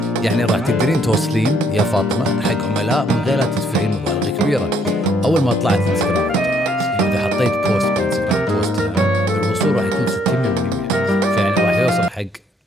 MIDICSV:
0, 0, Header, 1, 5, 480
1, 0, Start_track
1, 0, Key_signature, -3, "minor"
1, 0, Tempo, 651466
1, 837, Time_signature, 4, 2, 24, 8
1, 8902, End_track
2, 0, Start_track
2, 0, Title_t, "Clarinet"
2, 0, Program_c, 0, 71
2, 4208, Note_on_c, 0, 71, 78
2, 4441, Note_on_c, 0, 74, 82
2, 4452, Note_off_c, 0, 71, 0
2, 4628, Note_off_c, 0, 74, 0
2, 4635, Note_on_c, 0, 77, 65
2, 4684, Note_on_c, 0, 75, 90
2, 4695, Note_off_c, 0, 77, 0
2, 4916, Note_on_c, 0, 77, 81
2, 4927, Note_off_c, 0, 75, 0
2, 5170, Note_on_c, 0, 75, 75
2, 5181, Note_off_c, 0, 77, 0
2, 5401, Note_on_c, 0, 74, 88
2, 5412, Note_off_c, 0, 75, 0
2, 5881, Note_on_c, 0, 72, 76
2, 5892, Note_off_c, 0, 74, 0
2, 6120, Note_off_c, 0, 72, 0
2, 6131, Note_on_c, 0, 70, 84
2, 6237, Note_off_c, 0, 70, 0
2, 6258, Note_on_c, 0, 68, 72
2, 6362, Note_off_c, 0, 68, 0
2, 6476, Note_on_c, 0, 70, 78
2, 6531, Note_off_c, 0, 70, 0
2, 6613, Note_on_c, 0, 73, 91
2, 6830, Note_off_c, 0, 73, 0
2, 6838, Note_on_c, 0, 69, 73
2, 7062, Note_off_c, 0, 69, 0
2, 7100, Note_on_c, 0, 70, 79
2, 7822, Note_off_c, 0, 70, 0
2, 8050, Note_on_c, 0, 70, 95
2, 8278, Note_on_c, 0, 74, 88
2, 8289, Note_off_c, 0, 70, 0
2, 8516, Note_off_c, 0, 74, 0
2, 8520, Note_on_c, 0, 75, 96
2, 8755, Note_on_c, 0, 77, 94
2, 8766, Note_off_c, 0, 75, 0
2, 8902, Note_off_c, 0, 77, 0
2, 8902, End_track
3, 0, Start_track
3, 0, Title_t, "Nylon-string guitar"
3, 0, Program_c, 1, 24
3, 0, Note_on_c, 1, 46, 62
3, 0, Note_on_c, 1, 53, 63
3, 0, Note_on_c, 1, 56, 57
3, 0, Note_on_c, 1, 62, 69
3, 192, Note_off_c, 1, 53, 0
3, 194, Note_off_c, 1, 56, 0
3, 195, Note_off_c, 1, 62, 0
3, 221, Note_on_c, 1, 53, 59
3, 224, Note_on_c, 1, 56, 67
3, 231, Note_on_c, 1, 62, 76
3, 333, Note_off_c, 1, 46, 0
3, 367, Note_on_c, 1, 41, 54
3, 431, Note_off_c, 1, 53, 0
3, 432, Note_off_c, 1, 56, 0
3, 436, Note_off_c, 1, 62, 0
3, 494, Note_on_c, 1, 53, 65
3, 497, Note_on_c, 1, 56, 69
3, 501, Note_on_c, 1, 62, 69
3, 687, Note_off_c, 1, 53, 0
3, 688, Note_off_c, 1, 56, 0
3, 691, Note_off_c, 1, 62, 0
3, 697, Note_on_c, 1, 55, 62
3, 703, Note_on_c, 1, 58, 60
3, 703, Note_on_c, 1, 62, 65
3, 818, Note_off_c, 1, 41, 0
3, 848, Note_on_c, 1, 51, 63
3, 1029, Note_off_c, 1, 55, 0
3, 1030, Note_off_c, 1, 58, 0
3, 1032, Note_off_c, 1, 62, 0
3, 1070, Note_on_c, 1, 55, 52
3, 1076, Note_on_c, 1, 58, 55
3, 1080, Note_on_c, 1, 62, 64
3, 1298, Note_off_c, 1, 51, 0
3, 1320, Note_on_c, 1, 46, 58
3, 1395, Note_off_c, 1, 55, 0
3, 1399, Note_off_c, 1, 58, 0
3, 1400, Note_off_c, 1, 62, 0
3, 1444, Note_on_c, 1, 55, 61
3, 1449, Note_on_c, 1, 58, 67
3, 1452, Note_on_c, 1, 62, 59
3, 1642, Note_off_c, 1, 55, 0
3, 1645, Note_off_c, 1, 58, 0
3, 1646, Note_off_c, 1, 62, 0
3, 1662, Note_on_c, 1, 55, 61
3, 1665, Note_on_c, 1, 58, 65
3, 1669, Note_on_c, 1, 62, 66
3, 1751, Note_off_c, 1, 55, 0
3, 1753, Note_off_c, 1, 58, 0
3, 1755, Note_off_c, 1, 62, 0
3, 1775, Note_off_c, 1, 46, 0
3, 1801, Note_on_c, 1, 51, 55
3, 1801, Note_on_c, 1, 55, 58
3, 1805, Note_on_c, 1, 58, 55
3, 1805, Note_on_c, 1, 62, 60
3, 2121, Note_off_c, 1, 55, 0
3, 2122, Note_off_c, 1, 58, 0
3, 2123, Note_off_c, 1, 62, 0
3, 2145, Note_on_c, 1, 55, 59
3, 2149, Note_on_c, 1, 62, 63
3, 2150, Note_on_c, 1, 58, 65
3, 2256, Note_off_c, 1, 51, 0
3, 2275, Note_on_c, 1, 46, 54
3, 2353, Note_off_c, 1, 55, 0
3, 2354, Note_off_c, 1, 58, 0
3, 2355, Note_off_c, 1, 62, 0
3, 2404, Note_on_c, 1, 55, 58
3, 2408, Note_on_c, 1, 58, 64
3, 2411, Note_on_c, 1, 62, 68
3, 2723, Note_off_c, 1, 55, 0
3, 2724, Note_off_c, 1, 58, 0
3, 2726, Note_off_c, 1, 62, 0
3, 2732, Note_off_c, 1, 46, 0
3, 2757, Note_on_c, 1, 56, 60
3, 2758, Note_on_c, 1, 50, 62
3, 2761, Note_on_c, 1, 60, 61
3, 2767, Note_on_c, 1, 65, 66
3, 2898, Note_off_c, 1, 56, 0
3, 2901, Note_off_c, 1, 60, 0
3, 2902, Note_off_c, 1, 65, 0
3, 2991, Note_on_c, 1, 56, 52
3, 2996, Note_on_c, 1, 60, 63
3, 2998, Note_on_c, 1, 65, 70
3, 3214, Note_off_c, 1, 50, 0
3, 3239, Note_on_c, 1, 50, 59
3, 3316, Note_off_c, 1, 56, 0
3, 3318, Note_off_c, 1, 60, 0
3, 3319, Note_off_c, 1, 65, 0
3, 3374, Note_on_c, 1, 56, 57
3, 3375, Note_on_c, 1, 60, 64
3, 3380, Note_on_c, 1, 65, 58
3, 3567, Note_off_c, 1, 60, 0
3, 3568, Note_off_c, 1, 56, 0
3, 3570, Note_off_c, 1, 65, 0
3, 3581, Note_on_c, 1, 53, 59
3, 3584, Note_on_c, 1, 59, 62
3, 3589, Note_on_c, 1, 62, 68
3, 3695, Note_off_c, 1, 50, 0
3, 3722, Note_on_c, 1, 43, 60
3, 4031, Note_off_c, 1, 53, 0
3, 4033, Note_off_c, 1, 59, 0
3, 4035, Note_off_c, 1, 62, 0
3, 4057, Note_on_c, 1, 53, 68
3, 4061, Note_on_c, 1, 59, 65
3, 4067, Note_on_c, 1, 62, 70
3, 4176, Note_off_c, 1, 43, 0
3, 4198, Note_on_c, 1, 50, 62
3, 4269, Note_off_c, 1, 53, 0
3, 4270, Note_off_c, 1, 59, 0
3, 4274, Note_off_c, 1, 62, 0
3, 4314, Note_on_c, 1, 53, 59
3, 4319, Note_on_c, 1, 59, 65
3, 4319, Note_on_c, 1, 62, 68
3, 4518, Note_off_c, 1, 53, 0
3, 4519, Note_off_c, 1, 59, 0
3, 4520, Note_off_c, 1, 62, 0
3, 4531, Note_on_c, 1, 58, 55
3, 4534, Note_on_c, 1, 63, 55
3, 4538, Note_on_c, 1, 67, 63
3, 4654, Note_off_c, 1, 50, 0
3, 4674, Note_on_c, 1, 48, 56
3, 4866, Note_off_c, 1, 58, 0
3, 4868, Note_off_c, 1, 63, 0
3, 4869, Note_off_c, 1, 67, 0
3, 5132, Note_off_c, 1, 48, 0
3, 5156, Note_on_c, 1, 43, 58
3, 5160, Note_on_c, 1, 58, 58
3, 5161, Note_on_c, 1, 63, 48
3, 5166, Note_on_c, 1, 67, 60
3, 5299, Note_off_c, 1, 63, 0
3, 5300, Note_off_c, 1, 58, 0
3, 5303, Note_off_c, 1, 67, 0
3, 5387, Note_on_c, 1, 58, 53
3, 5389, Note_on_c, 1, 63, 54
3, 5393, Note_on_c, 1, 67, 54
3, 5614, Note_off_c, 1, 43, 0
3, 5619, Note_off_c, 1, 58, 0
3, 5619, Note_off_c, 1, 63, 0
3, 5620, Note_off_c, 1, 67, 0
3, 5644, Note_on_c, 1, 48, 57
3, 5769, Note_on_c, 1, 58, 59
3, 5773, Note_on_c, 1, 63, 59
3, 5775, Note_on_c, 1, 67, 72
3, 5845, Note_off_c, 1, 58, 0
3, 5847, Note_off_c, 1, 63, 0
3, 5848, Note_off_c, 1, 67, 0
3, 5873, Note_on_c, 1, 58, 51
3, 5876, Note_on_c, 1, 63, 56
3, 5883, Note_on_c, 1, 67, 56
3, 6097, Note_off_c, 1, 48, 0
3, 6101, Note_off_c, 1, 58, 0
3, 6103, Note_off_c, 1, 63, 0
3, 6105, Note_off_c, 1, 67, 0
3, 6244, Note_on_c, 1, 58, 64
3, 6249, Note_on_c, 1, 63, 57
3, 6563, Note_off_c, 1, 58, 0
3, 6566, Note_off_c, 1, 63, 0
3, 6608, Note_on_c, 1, 53, 57
3, 6609, Note_on_c, 1, 43, 59
3, 6610, Note_on_c, 1, 58, 55
3, 6613, Note_on_c, 1, 61, 68
3, 7045, Note_off_c, 1, 53, 0
3, 7047, Note_off_c, 1, 58, 0
3, 7047, Note_off_c, 1, 61, 0
3, 7060, Note_off_c, 1, 43, 0
3, 7088, Note_on_c, 1, 43, 60
3, 7091, Note_on_c, 1, 53, 50
3, 7093, Note_on_c, 1, 61, 59
3, 7097, Note_on_c, 1, 58, 57
3, 7286, Note_off_c, 1, 53, 0
3, 7287, Note_off_c, 1, 58, 0
3, 7288, Note_off_c, 1, 61, 0
3, 7312, Note_on_c, 1, 53, 49
3, 7315, Note_on_c, 1, 58, 46
3, 7320, Note_on_c, 1, 61, 59
3, 7471, Note_off_c, 1, 53, 0
3, 7472, Note_off_c, 1, 58, 0
3, 7475, Note_off_c, 1, 61, 0
3, 7541, Note_off_c, 1, 43, 0
3, 7563, Note_on_c, 1, 48, 55
3, 7565, Note_on_c, 1, 58, 51
3, 7568, Note_on_c, 1, 64, 59
3, 7572, Note_on_c, 1, 67, 62
3, 7633, Note_off_c, 1, 58, 0
3, 7636, Note_off_c, 1, 64, 0
3, 7638, Note_off_c, 1, 67, 0
3, 7697, Note_on_c, 1, 58, 69
3, 7699, Note_on_c, 1, 64, 62
3, 7703, Note_on_c, 1, 67, 65
3, 8018, Note_off_c, 1, 48, 0
3, 8053, Note_on_c, 1, 43, 57
3, 8130, Note_off_c, 1, 58, 0
3, 8132, Note_off_c, 1, 64, 0
3, 8132, Note_off_c, 1, 67, 0
3, 8174, Note_on_c, 1, 58, 60
3, 8179, Note_on_c, 1, 64, 62
3, 8181, Note_on_c, 1, 67, 62
3, 8489, Note_off_c, 1, 58, 0
3, 8491, Note_off_c, 1, 64, 0
3, 8492, Note_off_c, 1, 67, 0
3, 8503, Note_off_c, 1, 43, 0
3, 8517, Note_on_c, 1, 56, 62
3, 8520, Note_on_c, 1, 53, 57
3, 8524, Note_on_c, 1, 63, 60
3, 8527, Note_on_c, 1, 67, 69
3, 8828, Note_off_c, 1, 56, 0
3, 8830, Note_off_c, 1, 63, 0
3, 8833, Note_off_c, 1, 67, 0
3, 8902, Note_off_c, 1, 53, 0
3, 8902, End_track
4, 0, Start_track
4, 0, Title_t, "Nylon-string guitar"
4, 0, Program_c, 2, 24
4, 0, Note_on_c, 2, 46, 90
4, 286, Note_off_c, 2, 46, 0
4, 363, Note_on_c, 2, 46, 99
4, 485, Note_off_c, 2, 46, 0
4, 485, Note_on_c, 2, 50, 92
4, 840, Note_off_c, 2, 50, 0
4, 840, Note_on_c, 2, 51, 94
4, 1247, Note_off_c, 2, 51, 0
4, 1316, Note_on_c, 2, 46, 97
4, 1623, Note_off_c, 2, 46, 0
4, 1655, Note_on_c, 2, 46, 84
4, 1766, Note_off_c, 2, 46, 0
4, 1792, Note_on_c, 2, 51, 81
4, 2203, Note_off_c, 2, 51, 0
4, 2273, Note_on_c, 2, 51, 99
4, 2377, Note_off_c, 2, 51, 0
4, 2400, Note_on_c, 2, 51, 89
4, 2745, Note_off_c, 2, 51, 0
4, 2745, Note_on_c, 2, 50, 100
4, 3158, Note_off_c, 2, 50, 0
4, 3232, Note_on_c, 2, 56, 96
4, 3540, Note_off_c, 2, 56, 0
4, 3573, Note_on_c, 2, 56, 88
4, 3685, Note_off_c, 2, 56, 0
4, 3710, Note_on_c, 2, 43, 86
4, 4121, Note_off_c, 2, 43, 0
4, 4191, Note_on_c, 2, 43, 97
4, 4315, Note_off_c, 2, 43, 0
4, 4320, Note_on_c, 2, 50, 87
4, 4625, Note_off_c, 2, 50, 0
4, 4669, Note_on_c, 2, 48, 87
4, 5081, Note_off_c, 2, 48, 0
4, 5150, Note_on_c, 2, 55, 83
4, 5562, Note_off_c, 2, 55, 0
4, 5628, Note_on_c, 2, 55, 92
4, 6040, Note_off_c, 2, 55, 0
4, 6110, Note_on_c, 2, 48, 87
4, 6216, Note_off_c, 2, 48, 0
4, 6239, Note_on_c, 2, 44, 88
4, 6545, Note_off_c, 2, 44, 0
4, 6591, Note_on_c, 2, 43, 84
4, 7003, Note_off_c, 2, 43, 0
4, 7074, Note_on_c, 2, 55, 86
4, 7485, Note_off_c, 2, 55, 0
4, 7557, Note_on_c, 2, 48, 84
4, 7967, Note_off_c, 2, 48, 0
4, 8036, Note_on_c, 2, 48, 99
4, 8139, Note_off_c, 2, 48, 0
4, 8165, Note_on_c, 2, 55, 86
4, 8469, Note_off_c, 2, 55, 0
4, 8514, Note_on_c, 2, 53, 84
4, 8902, Note_off_c, 2, 53, 0
4, 8902, End_track
5, 0, Start_track
5, 0, Title_t, "Pandeiro"
5, 17, Note_on_c, 9, 54, 33
5, 91, Note_off_c, 9, 54, 0
5, 115, Note_on_c, 9, 54, 69
5, 189, Note_off_c, 9, 54, 0
5, 222, Note_on_c, 9, 54, 54
5, 295, Note_off_c, 9, 54, 0
5, 358, Note_on_c, 9, 54, 84
5, 431, Note_off_c, 9, 54, 0
5, 489, Note_on_c, 9, 54, 34
5, 563, Note_off_c, 9, 54, 0
5, 592, Note_on_c, 9, 54, 74
5, 666, Note_off_c, 9, 54, 0
5, 697, Note_on_c, 9, 54, 53
5, 771, Note_off_c, 9, 54, 0
5, 835, Note_on_c, 9, 54, 81
5, 908, Note_off_c, 9, 54, 0
5, 962, Note_on_c, 9, 54, 39
5, 1035, Note_off_c, 9, 54, 0
5, 1071, Note_on_c, 9, 54, 66
5, 1145, Note_off_c, 9, 54, 0
5, 1185, Note_on_c, 9, 54, 56
5, 1259, Note_off_c, 9, 54, 0
5, 1318, Note_on_c, 9, 54, 86
5, 1392, Note_off_c, 9, 54, 0
5, 1450, Note_on_c, 9, 54, 34
5, 1524, Note_off_c, 9, 54, 0
5, 1554, Note_on_c, 9, 54, 74
5, 1628, Note_off_c, 9, 54, 0
5, 1665, Note_on_c, 9, 54, 63
5, 1738, Note_off_c, 9, 54, 0
5, 1805, Note_on_c, 9, 54, 76
5, 1879, Note_off_c, 9, 54, 0
5, 1936, Note_on_c, 9, 54, 34
5, 2009, Note_off_c, 9, 54, 0
5, 2033, Note_on_c, 9, 54, 66
5, 2107, Note_off_c, 9, 54, 0
5, 2142, Note_on_c, 9, 54, 61
5, 2216, Note_off_c, 9, 54, 0
5, 2284, Note_on_c, 9, 54, 78
5, 2358, Note_off_c, 9, 54, 0
5, 2415, Note_on_c, 9, 54, 36
5, 2488, Note_off_c, 9, 54, 0
5, 2516, Note_on_c, 9, 54, 75
5, 2590, Note_off_c, 9, 54, 0
5, 2628, Note_on_c, 9, 54, 61
5, 2701, Note_off_c, 9, 54, 0
5, 2763, Note_on_c, 9, 54, 84
5, 2837, Note_off_c, 9, 54, 0
5, 2890, Note_on_c, 9, 54, 40
5, 2964, Note_off_c, 9, 54, 0
5, 2995, Note_on_c, 9, 54, 61
5, 3068, Note_off_c, 9, 54, 0
5, 3108, Note_on_c, 9, 54, 57
5, 3182, Note_off_c, 9, 54, 0
5, 3248, Note_on_c, 9, 54, 79
5, 3321, Note_off_c, 9, 54, 0
5, 3373, Note_on_c, 9, 54, 36
5, 3447, Note_off_c, 9, 54, 0
5, 3478, Note_on_c, 9, 54, 73
5, 3552, Note_off_c, 9, 54, 0
5, 3591, Note_on_c, 9, 54, 60
5, 3665, Note_off_c, 9, 54, 0
5, 3727, Note_on_c, 9, 54, 75
5, 3801, Note_off_c, 9, 54, 0
5, 3852, Note_on_c, 9, 54, 37
5, 3926, Note_off_c, 9, 54, 0
5, 3950, Note_on_c, 9, 54, 67
5, 4024, Note_off_c, 9, 54, 0
5, 4060, Note_on_c, 9, 54, 51
5, 4134, Note_off_c, 9, 54, 0
5, 4197, Note_on_c, 9, 54, 74
5, 4271, Note_off_c, 9, 54, 0
5, 4324, Note_on_c, 9, 54, 33
5, 4398, Note_off_c, 9, 54, 0
5, 4427, Note_on_c, 9, 54, 74
5, 4501, Note_off_c, 9, 54, 0
5, 4536, Note_on_c, 9, 54, 53
5, 4609, Note_off_c, 9, 54, 0
5, 4673, Note_on_c, 9, 54, 82
5, 4747, Note_off_c, 9, 54, 0
5, 4806, Note_on_c, 9, 54, 35
5, 4880, Note_off_c, 9, 54, 0
5, 4906, Note_on_c, 9, 54, 64
5, 4980, Note_off_c, 9, 54, 0
5, 5011, Note_on_c, 9, 54, 54
5, 5085, Note_off_c, 9, 54, 0
5, 5151, Note_on_c, 9, 54, 82
5, 5225, Note_off_c, 9, 54, 0
5, 5281, Note_on_c, 9, 54, 32
5, 5354, Note_off_c, 9, 54, 0
5, 5389, Note_on_c, 9, 54, 60
5, 5463, Note_off_c, 9, 54, 0
5, 5495, Note_on_c, 9, 54, 58
5, 5569, Note_off_c, 9, 54, 0
5, 5639, Note_on_c, 9, 54, 69
5, 5712, Note_off_c, 9, 54, 0
5, 5770, Note_on_c, 9, 54, 35
5, 5844, Note_off_c, 9, 54, 0
5, 5865, Note_on_c, 9, 54, 66
5, 5939, Note_off_c, 9, 54, 0
5, 5984, Note_on_c, 9, 54, 55
5, 6058, Note_off_c, 9, 54, 0
5, 6122, Note_on_c, 9, 54, 81
5, 6196, Note_off_c, 9, 54, 0
5, 6253, Note_on_c, 9, 54, 33
5, 6327, Note_off_c, 9, 54, 0
5, 6358, Note_on_c, 9, 54, 73
5, 6432, Note_off_c, 9, 54, 0
5, 6468, Note_on_c, 9, 54, 58
5, 6541, Note_off_c, 9, 54, 0
5, 6609, Note_on_c, 9, 54, 81
5, 6683, Note_off_c, 9, 54, 0
5, 6738, Note_on_c, 9, 54, 32
5, 6812, Note_off_c, 9, 54, 0
5, 6832, Note_on_c, 9, 54, 60
5, 6906, Note_off_c, 9, 54, 0
5, 6947, Note_on_c, 9, 54, 55
5, 7020, Note_off_c, 9, 54, 0
5, 7077, Note_on_c, 9, 54, 79
5, 7151, Note_off_c, 9, 54, 0
5, 7204, Note_on_c, 9, 54, 35
5, 7277, Note_off_c, 9, 54, 0
5, 7305, Note_on_c, 9, 54, 61
5, 7379, Note_off_c, 9, 54, 0
5, 7422, Note_on_c, 9, 54, 62
5, 7496, Note_off_c, 9, 54, 0
5, 7558, Note_on_c, 9, 54, 81
5, 7632, Note_off_c, 9, 54, 0
5, 7690, Note_on_c, 9, 54, 34
5, 7763, Note_off_c, 9, 54, 0
5, 7785, Note_on_c, 9, 54, 62
5, 7859, Note_off_c, 9, 54, 0
5, 7896, Note_on_c, 9, 54, 53
5, 7969, Note_off_c, 9, 54, 0
5, 8030, Note_on_c, 9, 54, 79
5, 8103, Note_off_c, 9, 54, 0
5, 8158, Note_on_c, 9, 54, 32
5, 8232, Note_off_c, 9, 54, 0
5, 8267, Note_on_c, 9, 54, 73
5, 8340, Note_off_c, 9, 54, 0
5, 8381, Note_on_c, 9, 54, 60
5, 8454, Note_off_c, 9, 54, 0
5, 8522, Note_on_c, 9, 54, 77
5, 8595, Note_off_c, 9, 54, 0
5, 8646, Note_on_c, 9, 54, 34
5, 8720, Note_off_c, 9, 54, 0
5, 8754, Note_on_c, 9, 54, 65
5, 8828, Note_off_c, 9, 54, 0
5, 8862, Note_on_c, 9, 54, 52
5, 8902, Note_off_c, 9, 54, 0
5, 8902, End_track
0, 0, End_of_file